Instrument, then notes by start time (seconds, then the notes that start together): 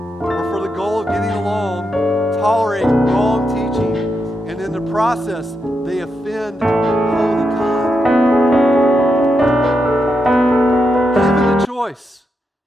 grand piano
Already playing: F2 F3 A5
0.20 E4 A4 F5 C6
0.27 E6 A6
1.07 G2 F5
1.93 D4 A4 C#5
2.81 B1 D#3 B3 C#4 A4 B4
3.75 A1 A4
4.68 E3
5.63 C#4 G#4
6.61 A1 A3
6.88 G#4
7.12 E4
7.37 C#4
7.60 G#4
7.84 E4
8.05 B3 C#4
8.31 G#4
8.52 C#4 F#4
8.76 G#4
8.99 E4
9.20 C#4
9.39 B1 D4
9.63 B4
9.85 A4
10.08 F#4
10.26 B3 B4
10.51 A4
10.73 F#4
10.95 B4
11.16 D#2 G3
11.41 A#4